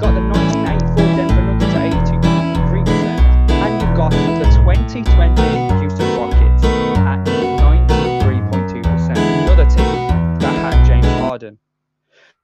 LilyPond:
<<
  \new Staff \with { instrumentName = "Steel-string acoustic guitar" } { \time 4/4 \key e \major \tempo 4 = 191 << { r4 <e g cis' e'>8 <cis' e'>8 r4 <e g cis' e'>8 <cis' e'>8 | r4 <e g cis' e'>8 <cis' e'>8 r4 <e g cis' e'>8 <cis' e'>8 | r4 <d gis b e'>8 <b e'>8 r4 <d gis b e'>8 <b e'>8 | r4 <d gis b e'>8 <b e'>8 r2 |
r4 <dis a b fis'>8 <b fis'>8 r4 <dis a b fis'>8 <b fis'>8 | r4 <dis a b fis'>4 r4 <dis a b fis'>8 <b fis'>8 | r4 <dis a b fis'>8 <b fis'>8 r2 | r4 <d gis b e'>4 r4 <dis a b fis'>8 <b fis'>8 |
r4 <d gis b e'>8 <b e'>8 r4 <d gis b e'>8 <b e'>8 | } \\ { a,2 e,2 | a,2 e,2 | e,2 b,2 | e,2 gis,4 a,4 |
b,2 fis,2 | b,2 fis,2 | b,2 gis,4 fis,4 | e,2 b,2 |
e,2 b,2 | } >> }
  \new Staff \with { instrumentName = "Upright bass" } { \clef bass \time 4/4 \key e \major a,,4. r8 e,,4. r8 | a,,4. r8 e,,4. r8 | e,,4. r8 b,,4. r8 | e,,4. r8 b,,4. r8 |
b,,4. r8 fis,4. r8 | b,,4. r8 fis,4. r8 | b,,4. r8 fis,4. r8 | e,4. r8 b,,4. r8 |
e,4. r8 b,,4. r8 | }
>>